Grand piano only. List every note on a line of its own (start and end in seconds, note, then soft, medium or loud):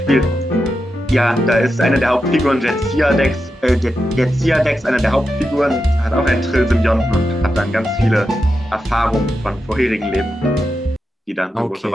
0.07 0.21 D3 medium
0.07 0.21 A#3 medium
0.07 0.21 C4 medium
0.07 0.22 F#4 medium
0.07 0.23 A#4 medium
0.25 0.51 C5 medium
0.50 0.64 F3 medium
0.50 0.65 A3 medium
0.50 0.65 A#3 medium
0.50 0.65 G4 medium
0.50 0.66 B4 medium
0.63 0.66 A4 medium
0.67 0.94 A#4 medium
0.94 1.09 D4 medium
1.12 1.38 F4 medium
1.36 1.50 F3 medium
1.36 1.51 A3 medium
1.36 1.51 A#3 medium
1.36 1.51 G4 medium
1.36 1.78 A#4 medium
1.80 1.94 F3 medium
1.80 1.94 C#4 medium
1.80 1.94 D#4 medium
1.80 1.95 A#4 medium
2.23 2.37 F3 medium
2.23 2.37 C#4 medium
2.23 2.37 D#4 medium
2.23 2.39 F4 medium
2.23 2.38 G4 medium
2.42 2.68 G4 medium
2.68 2.82 A4 medium
2.85 3.11 A#4 medium
3.09 3.23 F3 medium
3.09 3.24 A3 medium
3.09 3.24 E4 medium
3.09 3.24 G4 medium
3.09 4.08 D5 medium
3.96 4.10 F3 medium
3.96 4.10 A3 medium
3.96 4.10 E4 soft
3.96 4.11 G4 medium
5.28 5.42 D5 medium
5.43 5.70 E5 medium
5.70 6.24 F5 loud
6.12 6.68 C4 medium
6.12 6.68 D4 medium
6.12 6.67 E4 medium
6.12 6.68 F4 medium
6.56 6.70 D5 medium
6.74 6.99 E5 medium
7.00 7.53 F5 medium
7.13 7.79 F3 medium
7.13 7.79 C4 medium
7.13 7.79 D4 medium
7.13 7.80 F4 medium
7.85 7.99 F5 loud
8.01 8.28 G5 medium
8.29 8.82 A5 loud
9.12 9.26 D3 medium
9.12 9.27 A#3 medium
9.12 9.27 C4 medium
9.12 9.27 A4 medium
10.02 10.12 F5 medium
10.13 10.16 F5 medium
10.18 10.44 F#5 medium
10.41 10.56 D3 medium
10.41 10.56 A#3 medium
10.41 10.56 C4 medium
10.41 10.57 F#4 medium
10.41 10.58 D#5 medium
10.62 10.87 C5 medium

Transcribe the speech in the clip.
spielt. Ja, da ist eine der Hauptfiguren, der Zia-Dex, äh, der, der Zia-Dex, einer der Hauptfiguren, hat auch einen Trill-Symbionten und hat dann ganz viele Erfahrungen von vorherigen Leben, die dann eine große Okay.